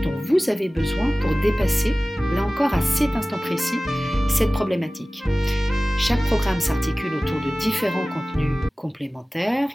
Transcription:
Already playing: marimba G3 C4 D4 A#4, trumpet A#4
0.76 upright bass G1, marimba G3 D4 F4 A#4, trumpet A#4
1.19 marimba G3 D4 F4 A#4, trumpet C5
1.61 upright bass G1, marimba G3 C4 D#4 A#4, trumpet A#4
2.17 upright bass A#1, marimba G3 C4 D#4 A#4, trumpet G4
2.46 trumpet G4
2.73 upright bass G1, marimba F3 C4 D4 A4, trumpet A4
3.30 trumpet A4
3.44 marimba F3 C4 D4 A4
3.59 trumpet C5
3.85 upright bass F1, marimba F3 C4 D4 A4, trumpet D5
4.13 upright bass G1, marimba G3 C4 D4 A#4
4.41 marimba G3 C4 D4 A#4
5.20 trumpet C5
5.25 upright bass G1, marimba G3 D4 F4 A#4, trumpet A#4
5.68 marimba G3 D4 F4 A#4, trumpet C5
6.09 upright bass G1, marimba G3 C4 D#4 A#4, trumpet A#4
6.65 upright bass A#1, marimba G3 C4 D#4 A#4, trumpet G4
6.95 trumpet G4
7.22 upright bass G1, marimba F3 C4 D4 A4, trumpet A4
7.79 trumpet C5
7.92 marimba F3 C4 D4 A4
8.07 trumpet A4
8.34 upright bass F1, marimba F3 C4 D4 A4, trumpet G4
8.62 upright bass G1, marimba G3 C4 D4 A#4

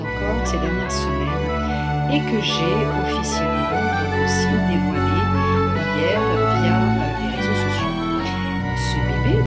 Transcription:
0.03 double bass section B1, cello section B2, viola section D4, violin section D4 F#5 B5, oboe B4
0.24 violin section F#4
0.45 viola section F#4, oboe D5, violin section E5 F#5
0.66 oboe B4
0.86 double bass section C#2, cello section C#3, violin section E4 E5 A5, viola section F#4, oboe C#5
1.08 violin section B5
1.27 double bass section D2, cello section D3, violin section D4 F#5 B5, viola section B4, oboe D5
1.48 oboe E5
1.68 viola section D4, violin section D4 F#5 A5, oboe F#5
2.09 viola section F#4, violin section F#5 B5
2.30 violin section B5
2.50 double bass section D2, cello section D3, violin section F#4 F#5 A5, viola section B4, oboe D5
2.72 violin section E4
2.91 violin section D4 A5, viola section A4, oboe F#5
3.11 oboe D5
3.31 violin section E4 A5, viola section B4, oboe E5
3.53 violin section G5
3.72 double bass section F#1, cello section F#2, violin section D4 F#5 D6, viola section A4, oboe F#5
3.92 oboe G5
4.12 violin section F#4 B5, oboe A5
4.53 viola section D4, violin section E4 A5
4.74 violin section D4
4.93 double bass section F#1, cello section F#2, violin section C#4 F#5, viola section F#4, oboe A4
5.14 violin section A5
5.34 viola section A4, oboe C#5, violin section A5
5.55 oboe A4
5.74 double bass section G1, cello section G2, violin section C#4 E5 B5, viola section B4, oboe B4
5.96 violin section D4
6.15 double bass section A1, cello section A2, violin section C#4 F#5 A5, viola section A4, oboe C#5
6.36 oboe E5
6.55 violin section C#4, viola section F#4, oboe F#5
6.75 violin section F#4
6.96 viola section C#4, violin section A5
7.16 violin section F#5
7.37 double bass section G1, cello section G2, viola section D4, oboe B4, violin section G5 D6
7.59 violin section A5
7.78 double bass section E1, cello section E2, viola section E4, violin section E4 G5 C#6, oboe C#5
7.99 oboe A4
8.19 double bass section F#1, cello section F#2, viola section C#4, violin section C#4 F#5 C#6, oboe A#4
8.42 violin section C#4
8.62 double bass section B1, timpani B2, cello section B2, viola section D4, violin section D4 F#5 B5, oboe A#4
8.71 timpani B2
8.79 timpani B2
8.86 timpani B2
8.94 timpani B2
9.02 timpani B2, oboe B4
9.10 timpani B2
9.18 timpani B2
9.25 timpani B2
9.33 timpani B2
9.41 timpani B2

